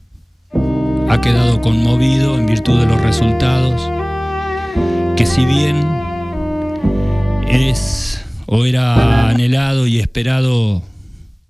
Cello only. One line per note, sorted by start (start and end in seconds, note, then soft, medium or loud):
0.54 1.09 D#4 medium
1.08 1.36 G4 medium
1.35 1.58 F4 medium
1.58 2.62 D#4 soft
2.67 3.19 G4 medium
3.18 3.71 F4 medium
3.71 4.01 F4 medium
3.99 4.76 G4 medium
4.76 5.31 F4 medium
5.29 5.57 G4 medium
5.55 6.34 F4 medium
6.32 6.82 D#4 medium
6.83 7.85 D4 soft
8.96 9.37 C4 medium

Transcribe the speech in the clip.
ha quedado conmovido en virtud de los resultados, que si bien es o era anhelado y esperado